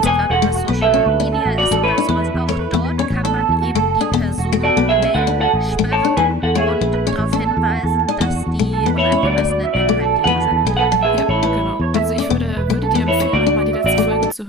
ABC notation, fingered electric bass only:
X:1
M:4/4
L:1/16
Q:1/4=117
K:Emix
V:1 name="Fingered electric bass" clef=bass
E,,,2 E,,,3 B,,,3 D,,3 A,,,2 A,,,2 z | E,,2 E,,3 E,,3 A,,,3 E,,2 F,,,2 z | E,,,2 E,,,3 B,,,3 D,,3 A,,,2 A,,,2 z | E,,2 E,,3 ^A,,,3 =A,,,3 E,,2 E,,2 z |
E,,2 E,, B,,,2 E,,3 D,,4 B,,,4 | E,,2 E,, B,,,2 ^A,,,3 =A,,,4 E,,4 | E,,,2 E,,, B,,,2 E,,3 D,,4 A,,,4 |]